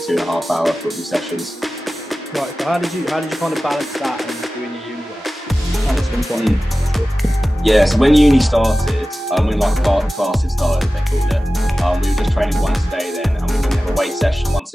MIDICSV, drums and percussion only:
0, 0, Header, 1, 2, 480
1, 0, Start_track
1, 0, Key_signature, -4, "minor"
1, 0, Tempo, 483871
1, 1617, Time_signature, 4, 2, 24, 8
1, 14478, End_track
2, 0, Start_track
2, 0, Title_t, "Drums"
2, 175, Note_on_c, 9, 38, 59
2, 175, Note_on_c, 9, 42, 73
2, 275, Note_off_c, 9, 38, 0
2, 275, Note_off_c, 9, 42, 0
2, 319, Note_on_c, 9, 42, 50
2, 416, Note_on_c, 9, 46, 107
2, 419, Note_off_c, 9, 42, 0
2, 515, Note_off_c, 9, 46, 0
2, 560, Note_on_c, 9, 42, 36
2, 655, Note_off_c, 9, 42, 0
2, 655, Note_on_c, 9, 38, 63
2, 655, Note_on_c, 9, 42, 77
2, 755, Note_off_c, 9, 38, 0
2, 755, Note_off_c, 9, 42, 0
2, 801, Note_on_c, 9, 42, 49
2, 896, Note_on_c, 9, 46, 104
2, 900, Note_off_c, 9, 42, 0
2, 995, Note_off_c, 9, 46, 0
2, 1136, Note_on_c, 9, 38, 65
2, 1136, Note_on_c, 9, 42, 71
2, 1235, Note_off_c, 9, 38, 0
2, 1235, Note_off_c, 9, 42, 0
2, 1280, Note_on_c, 9, 42, 52
2, 1375, Note_on_c, 9, 46, 104
2, 1379, Note_off_c, 9, 42, 0
2, 1475, Note_off_c, 9, 46, 0
2, 1616, Note_on_c, 9, 38, 73
2, 1616, Note_on_c, 9, 42, 76
2, 1715, Note_off_c, 9, 38, 0
2, 1715, Note_off_c, 9, 42, 0
2, 1762, Note_on_c, 9, 42, 49
2, 1855, Note_on_c, 9, 38, 73
2, 1855, Note_on_c, 9, 46, 112
2, 1861, Note_off_c, 9, 42, 0
2, 1955, Note_off_c, 9, 38, 0
2, 1955, Note_off_c, 9, 46, 0
2, 2096, Note_on_c, 9, 38, 76
2, 2096, Note_on_c, 9, 42, 77
2, 2196, Note_off_c, 9, 38, 0
2, 2196, Note_off_c, 9, 42, 0
2, 2241, Note_on_c, 9, 42, 50
2, 2336, Note_on_c, 9, 38, 81
2, 2336, Note_on_c, 9, 46, 109
2, 2340, Note_off_c, 9, 42, 0
2, 2435, Note_off_c, 9, 38, 0
2, 2435, Note_off_c, 9, 46, 0
2, 2480, Note_on_c, 9, 42, 36
2, 2575, Note_off_c, 9, 42, 0
2, 2575, Note_on_c, 9, 38, 78
2, 2575, Note_on_c, 9, 42, 74
2, 2675, Note_off_c, 9, 38, 0
2, 2675, Note_off_c, 9, 42, 0
2, 2720, Note_on_c, 9, 42, 49
2, 2815, Note_on_c, 9, 38, 83
2, 2815, Note_on_c, 9, 46, 107
2, 2819, Note_off_c, 9, 42, 0
2, 2914, Note_off_c, 9, 38, 0
2, 2914, Note_off_c, 9, 46, 0
2, 3056, Note_on_c, 9, 38, 82
2, 3056, Note_on_c, 9, 42, 76
2, 3155, Note_off_c, 9, 38, 0
2, 3155, Note_off_c, 9, 42, 0
2, 3201, Note_on_c, 9, 42, 52
2, 3296, Note_on_c, 9, 38, 89
2, 3296, Note_on_c, 9, 46, 107
2, 3300, Note_off_c, 9, 42, 0
2, 3395, Note_off_c, 9, 38, 0
2, 3395, Note_off_c, 9, 46, 0
2, 3536, Note_on_c, 9, 38, 90
2, 3536, Note_on_c, 9, 42, 78
2, 3635, Note_off_c, 9, 38, 0
2, 3635, Note_off_c, 9, 42, 0
2, 3680, Note_on_c, 9, 38, 81
2, 3680, Note_on_c, 9, 42, 49
2, 3776, Note_off_c, 9, 38, 0
2, 3776, Note_on_c, 9, 38, 93
2, 3776, Note_on_c, 9, 46, 112
2, 3779, Note_off_c, 9, 42, 0
2, 3875, Note_off_c, 9, 38, 0
2, 3875, Note_off_c, 9, 46, 0
2, 3921, Note_on_c, 9, 38, 87
2, 4016, Note_off_c, 9, 38, 0
2, 4016, Note_on_c, 9, 38, 98
2, 4016, Note_on_c, 9, 42, 74
2, 4115, Note_off_c, 9, 38, 0
2, 4115, Note_off_c, 9, 42, 0
2, 4161, Note_on_c, 9, 38, 87
2, 4161, Note_on_c, 9, 42, 52
2, 4256, Note_off_c, 9, 38, 0
2, 4256, Note_on_c, 9, 38, 93
2, 4256, Note_on_c, 9, 46, 109
2, 4260, Note_off_c, 9, 42, 0
2, 4355, Note_off_c, 9, 38, 0
2, 4355, Note_off_c, 9, 46, 0
2, 4401, Note_on_c, 9, 38, 87
2, 4500, Note_off_c, 9, 38, 0
2, 5216, Note_on_c, 9, 38, 93
2, 5315, Note_off_c, 9, 38, 0
2, 5456, Note_on_c, 9, 36, 112
2, 5456, Note_on_c, 9, 42, 73
2, 5456, Note_on_c, 9, 49, 111
2, 5456, Note_on_c, 9, 69, 46
2, 5555, Note_off_c, 9, 42, 0
2, 5555, Note_off_c, 9, 49, 0
2, 5555, Note_off_c, 9, 69, 0
2, 5556, Note_off_c, 9, 36, 0
2, 5602, Note_on_c, 9, 69, 22
2, 5697, Note_off_c, 9, 69, 0
2, 5697, Note_on_c, 9, 46, 108
2, 5697, Note_on_c, 9, 69, 79
2, 5796, Note_off_c, 9, 46, 0
2, 5796, Note_off_c, 9, 69, 0
2, 5842, Note_on_c, 9, 42, 57
2, 5842, Note_on_c, 9, 69, 35
2, 5933, Note_on_c, 9, 39, 124
2, 5937, Note_off_c, 9, 42, 0
2, 5937, Note_off_c, 9, 69, 0
2, 5937, Note_on_c, 9, 36, 118
2, 5937, Note_on_c, 9, 42, 69
2, 5937, Note_on_c, 9, 69, 44
2, 6032, Note_off_c, 9, 39, 0
2, 6036, Note_off_c, 9, 36, 0
2, 6036, Note_off_c, 9, 42, 0
2, 6036, Note_off_c, 9, 69, 0
2, 6082, Note_on_c, 9, 69, 23
2, 6177, Note_off_c, 9, 69, 0
2, 6177, Note_on_c, 9, 46, 106
2, 6177, Note_on_c, 9, 69, 76
2, 6276, Note_off_c, 9, 46, 0
2, 6276, Note_off_c, 9, 69, 0
2, 6321, Note_on_c, 9, 42, 53
2, 6322, Note_on_c, 9, 69, 33
2, 6417, Note_on_c, 9, 36, 115
2, 6418, Note_off_c, 9, 42, 0
2, 6418, Note_off_c, 9, 69, 0
2, 6418, Note_on_c, 9, 42, 68
2, 6418, Note_on_c, 9, 69, 43
2, 6516, Note_off_c, 9, 36, 0
2, 6517, Note_off_c, 9, 42, 0
2, 6517, Note_off_c, 9, 69, 0
2, 6562, Note_on_c, 9, 69, 23
2, 6658, Note_off_c, 9, 69, 0
2, 6658, Note_on_c, 9, 46, 101
2, 6658, Note_on_c, 9, 69, 77
2, 6757, Note_off_c, 9, 46, 0
2, 6757, Note_off_c, 9, 69, 0
2, 6803, Note_on_c, 9, 42, 55
2, 6803, Note_on_c, 9, 69, 32
2, 6895, Note_on_c, 9, 39, 124
2, 6897, Note_on_c, 9, 36, 120
2, 6899, Note_off_c, 9, 42, 0
2, 6899, Note_off_c, 9, 69, 0
2, 6899, Note_on_c, 9, 42, 66
2, 6899, Note_on_c, 9, 69, 44
2, 6994, Note_off_c, 9, 39, 0
2, 6996, Note_off_c, 9, 36, 0
2, 6998, Note_off_c, 9, 42, 0
2, 6998, Note_off_c, 9, 69, 0
2, 7043, Note_on_c, 9, 69, 22
2, 7137, Note_off_c, 9, 69, 0
2, 7137, Note_on_c, 9, 26, 61
2, 7137, Note_on_c, 9, 46, 99
2, 7137, Note_on_c, 9, 69, 78
2, 7236, Note_off_c, 9, 26, 0
2, 7236, Note_off_c, 9, 46, 0
2, 7236, Note_off_c, 9, 69, 0
2, 7281, Note_on_c, 9, 42, 66
2, 7281, Note_on_c, 9, 69, 34
2, 7376, Note_off_c, 9, 42, 0
2, 7376, Note_on_c, 9, 42, 70
2, 7377, Note_off_c, 9, 69, 0
2, 7377, Note_on_c, 9, 36, 122
2, 7377, Note_on_c, 9, 69, 44
2, 7476, Note_off_c, 9, 36, 0
2, 7476, Note_off_c, 9, 42, 0
2, 7476, Note_off_c, 9, 69, 0
2, 7522, Note_on_c, 9, 69, 21
2, 7617, Note_on_c, 9, 46, 106
2, 7618, Note_off_c, 9, 69, 0
2, 7618, Note_on_c, 9, 69, 78
2, 7717, Note_off_c, 9, 46, 0
2, 7717, Note_off_c, 9, 69, 0
2, 7762, Note_on_c, 9, 26, 59
2, 7762, Note_on_c, 9, 69, 34
2, 7853, Note_on_c, 9, 39, 127
2, 7857, Note_off_c, 9, 69, 0
2, 7857, Note_on_c, 9, 36, 121
2, 7857, Note_on_c, 9, 42, 70
2, 7857, Note_on_c, 9, 69, 46
2, 7861, Note_off_c, 9, 26, 0
2, 7953, Note_off_c, 9, 39, 0
2, 7956, Note_off_c, 9, 36, 0
2, 7956, Note_off_c, 9, 42, 0
2, 7956, Note_off_c, 9, 69, 0
2, 8002, Note_on_c, 9, 69, 23
2, 8096, Note_off_c, 9, 69, 0
2, 8096, Note_on_c, 9, 46, 109
2, 8096, Note_on_c, 9, 69, 79
2, 8195, Note_off_c, 9, 46, 0
2, 8196, Note_off_c, 9, 69, 0
2, 8240, Note_on_c, 9, 26, 61
2, 8240, Note_on_c, 9, 69, 33
2, 8336, Note_off_c, 9, 69, 0
2, 8336, Note_on_c, 9, 42, 69
2, 8336, Note_on_c, 9, 69, 42
2, 8337, Note_on_c, 9, 36, 127
2, 8339, Note_off_c, 9, 26, 0
2, 8435, Note_off_c, 9, 42, 0
2, 8436, Note_off_c, 9, 36, 0
2, 8436, Note_off_c, 9, 69, 0
2, 8482, Note_on_c, 9, 69, 21
2, 8576, Note_on_c, 9, 46, 109
2, 8577, Note_off_c, 9, 69, 0
2, 8577, Note_on_c, 9, 69, 74
2, 8675, Note_off_c, 9, 46, 0
2, 8676, Note_off_c, 9, 69, 0
2, 8721, Note_on_c, 9, 42, 53
2, 8722, Note_on_c, 9, 69, 32
2, 8813, Note_on_c, 9, 39, 121
2, 8816, Note_off_c, 9, 42, 0
2, 8816, Note_on_c, 9, 42, 63
2, 8817, Note_off_c, 9, 69, 0
2, 8817, Note_on_c, 9, 36, 116
2, 8817, Note_on_c, 9, 69, 45
2, 8912, Note_off_c, 9, 39, 0
2, 8916, Note_off_c, 9, 36, 0
2, 8916, Note_off_c, 9, 42, 0
2, 8916, Note_off_c, 9, 69, 0
2, 8961, Note_on_c, 9, 69, 22
2, 9056, Note_off_c, 9, 69, 0
2, 9056, Note_on_c, 9, 46, 114
2, 9056, Note_on_c, 9, 69, 76
2, 9155, Note_off_c, 9, 46, 0
2, 9156, Note_off_c, 9, 69, 0
2, 9200, Note_on_c, 9, 42, 67
2, 9200, Note_on_c, 9, 69, 33
2, 9295, Note_off_c, 9, 42, 0
2, 9295, Note_on_c, 9, 42, 67
2, 9296, Note_off_c, 9, 69, 0
2, 9296, Note_on_c, 9, 69, 44
2, 9297, Note_on_c, 9, 36, 125
2, 9395, Note_off_c, 9, 42, 0
2, 9395, Note_off_c, 9, 69, 0
2, 9396, Note_off_c, 9, 36, 0
2, 9441, Note_on_c, 9, 69, 20
2, 9536, Note_off_c, 9, 69, 0
2, 9536, Note_on_c, 9, 46, 112
2, 9536, Note_on_c, 9, 69, 75
2, 9635, Note_off_c, 9, 46, 0
2, 9636, Note_off_c, 9, 69, 0
2, 9681, Note_on_c, 9, 42, 52
2, 9681, Note_on_c, 9, 69, 32
2, 9773, Note_on_c, 9, 39, 127
2, 9776, Note_off_c, 9, 42, 0
2, 9776, Note_on_c, 9, 42, 63
2, 9777, Note_off_c, 9, 69, 0
2, 9777, Note_on_c, 9, 36, 127
2, 9777, Note_on_c, 9, 69, 43
2, 9872, Note_off_c, 9, 39, 0
2, 9876, Note_off_c, 9, 36, 0
2, 9876, Note_off_c, 9, 42, 0
2, 9876, Note_off_c, 9, 69, 0
2, 9921, Note_on_c, 9, 69, 21
2, 10017, Note_off_c, 9, 69, 0
2, 10017, Note_on_c, 9, 46, 112
2, 10017, Note_on_c, 9, 69, 76
2, 10116, Note_off_c, 9, 46, 0
2, 10116, Note_off_c, 9, 69, 0
2, 10161, Note_on_c, 9, 42, 52
2, 10161, Note_on_c, 9, 69, 31
2, 10257, Note_off_c, 9, 42, 0
2, 10257, Note_off_c, 9, 69, 0
2, 10257, Note_on_c, 9, 36, 127
2, 10257, Note_on_c, 9, 42, 66
2, 10257, Note_on_c, 9, 69, 42
2, 10356, Note_off_c, 9, 36, 0
2, 10356, Note_off_c, 9, 42, 0
2, 10356, Note_off_c, 9, 69, 0
2, 10402, Note_on_c, 9, 69, 21
2, 10497, Note_off_c, 9, 69, 0
2, 10497, Note_on_c, 9, 46, 108
2, 10497, Note_on_c, 9, 69, 73
2, 10596, Note_off_c, 9, 46, 0
2, 10596, Note_off_c, 9, 69, 0
2, 10641, Note_on_c, 9, 42, 52
2, 10642, Note_on_c, 9, 69, 32
2, 10734, Note_on_c, 9, 39, 116
2, 10737, Note_on_c, 9, 36, 123
2, 10738, Note_off_c, 9, 42, 0
2, 10738, Note_off_c, 9, 69, 0
2, 10738, Note_on_c, 9, 42, 63
2, 10738, Note_on_c, 9, 69, 41
2, 10833, Note_off_c, 9, 39, 0
2, 10836, Note_off_c, 9, 36, 0
2, 10837, Note_off_c, 9, 42, 0
2, 10837, Note_off_c, 9, 69, 0
2, 10882, Note_on_c, 9, 69, 22
2, 10977, Note_on_c, 9, 26, 61
2, 10977, Note_on_c, 9, 46, 109
2, 10978, Note_off_c, 9, 69, 0
2, 10978, Note_on_c, 9, 69, 77
2, 11077, Note_off_c, 9, 26, 0
2, 11077, Note_off_c, 9, 46, 0
2, 11077, Note_off_c, 9, 69, 0
2, 11122, Note_on_c, 9, 42, 63
2, 11122, Note_on_c, 9, 69, 33
2, 11217, Note_off_c, 9, 42, 0
2, 11217, Note_off_c, 9, 69, 0
2, 11217, Note_on_c, 9, 36, 120
2, 11217, Note_on_c, 9, 42, 65
2, 11217, Note_on_c, 9, 69, 44
2, 11316, Note_off_c, 9, 36, 0
2, 11316, Note_off_c, 9, 42, 0
2, 11317, Note_off_c, 9, 69, 0
2, 11363, Note_on_c, 9, 69, 23
2, 11457, Note_off_c, 9, 69, 0
2, 11457, Note_on_c, 9, 46, 110
2, 11457, Note_on_c, 9, 69, 76
2, 11556, Note_off_c, 9, 46, 0
2, 11556, Note_off_c, 9, 69, 0
2, 11601, Note_on_c, 9, 26, 65
2, 11601, Note_on_c, 9, 69, 33
2, 11693, Note_on_c, 9, 39, 119
2, 11697, Note_off_c, 9, 69, 0
2, 11697, Note_on_c, 9, 36, 127
2, 11697, Note_on_c, 9, 42, 63
2, 11697, Note_on_c, 9, 69, 44
2, 11700, Note_off_c, 9, 26, 0
2, 11792, Note_off_c, 9, 39, 0
2, 11796, Note_off_c, 9, 36, 0
2, 11796, Note_off_c, 9, 42, 0
2, 11796, Note_off_c, 9, 69, 0
2, 11842, Note_on_c, 9, 69, 23
2, 11937, Note_off_c, 9, 69, 0
2, 11937, Note_on_c, 9, 46, 109
2, 11937, Note_on_c, 9, 69, 74
2, 12036, Note_off_c, 9, 46, 0
2, 12037, Note_off_c, 9, 69, 0
2, 12082, Note_on_c, 9, 26, 62
2, 12083, Note_on_c, 9, 69, 32
2, 12177, Note_off_c, 9, 69, 0
2, 12177, Note_on_c, 9, 36, 126
2, 12177, Note_on_c, 9, 42, 64
2, 12177, Note_on_c, 9, 69, 43
2, 12182, Note_off_c, 9, 26, 0
2, 12276, Note_off_c, 9, 36, 0
2, 12276, Note_off_c, 9, 42, 0
2, 12276, Note_off_c, 9, 69, 0
2, 12323, Note_on_c, 9, 69, 21
2, 12418, Note_off_c, 9, 69, 0
2, 12418, Note_on_c, 9, 46, 108
2, 12418, Note_on_c, 9, 69, 78
2, 12517, Note_off_c, 9, 46, 0
2, 12517, Note_off_c, 9, 69, 0
2, 12562, Note_on_c, 9, 42, 50
2, 12562, Note_on_c, 9, 69, 31
2, 12654, Note_on_c, 9, 39, 115
2, 12657, Note_off_c, 9, 42, 0
2, 12657, Note_on_c, 9, 36, 119
2, 12657, Note_on_c, 9, 42, 62
2, 12658, Note_off_c, 9, 69, 0
2, 12658, Note_on_c, 9, 69, 41
2, 12753, Note_off_c, 9, 39, 0
2, 12756, Note_off_c, 9, 36, 0
2, 12757, Note_off_c, 9, 42, 0
2, 12757, Note_off_c, 9, 69, 0
2, 12801, Note_on_c, 9, 69, 22
2, 12896, Note_off_c, 9, 69, 0
2, 12896, Note_on_c, 9, 46, 108
2, 12896, Note_on_c, 9, 69, 73
2, 12995, Note_off_c, 9, 46, 0
2, 12995, Note_off_c, 9, 69, 0
2, 13040, Note_on_c, 9, 42, 61
2, 13040, Note_on_c, 9, 69, 34
2, 13137, Note_off_c, 9, 42, 0
2, 13137, Note_off_c, 9, 69, 0
2, 13137, Note_on_c, 9, 36, 118
2, 13137, Note_on_c, 9, 42, 62
2, 13137, Note_on_c, 9, 69, 47
2, 13236, Note_off_c, 9, 36, 0
2, 13236, Note_off_c, 9, 42, 0
2, 13236, Note_off_c, 9, 69, 0
2, 13281, Note_on_c, 9, 69, 22
2, 13376, Note_off_c, 9, 69, 0
2, 13376, Note_on_c, 9, 46, 108
2, 13376, Note_on_c, 9, 69, 82
2, 13475, Note_off_c, 9, 46, 0
2, 13475, Note_off_c, 9, 69, 0
2, 13519, Note_on_c, 9, 42, 51
2, 13519, Note_on_c, 9, 69, 35
2, 13611, Note_on_c, 9, 39, 112
2, 13615, Note_off_c, 9, 42, 0
2, 13615, Note_off_c, 9, 69, 0
2, 13615, Note_on_c, 9, 42, 63
2, 13615, Note_on_c, 9, 69, 45
2, 13617, Note_on_c, 9, 36, 119
2, 13711, Note_off_c, 9, 39, 0
2, 13714, Note_off_c, 9, 42, 0
2, 13714, Note_off_c, 9, 69, 0
2, 13716, Note_off_c, 9, 36, 0
2, 13759, Note_on_c, 9, 69, 24
2, 13855, Note_off_c, 9, 69, 0
2, 13855, Note_on_c, 9, 46, 109
2, 13855, Note_on_c, 9, 69, 75
2, 13954, Note_off_c, 9, 46, 0
2, 13955, Note_off_c, 9, 69, 0
2, 13999, Note_on_c, 9, 42, 50
2, 13999, Note_on_c, 9, 69, 35
2, 14095, Note_off_c, 9, 42, 0
2, 14095, Note_on_c, 9, 42, 61
2, 14096, Note_off_c, 9, 69, 0
2, 14096, Note_on_c, 9, 69, 43
2, 14097, Note_on_c, 9, 36, 122
2, 14195, Note_off_c, 9, 42, 0
2, 14195, Note_off_c, 9, 69, 0
2, 14196, Note_off_c, 9, 36, 0
2, 14240, Note_on_c, 9, 69, 23
2, 14336, Note_off_c, 9, 69, 0
2, 14336, Note_on_c, 9, 46, 107
2, 14336, Note_on_c, 9, 69, 76
2, 14435, Note_off_c, 9, 46, 0
2, 14435, Note_off_c, 9, 69, 0
2, 14478, End_track
0, 0, End_of_file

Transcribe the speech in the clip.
two and a half hour football sessions. Right. So how did you how did you kind of balance that and doing your uni work? That must have been quite Mm. Yeah, so when uni started, um, when like cla- classes started, they call it, um, we were just training once a day then, and we normally have a weight session once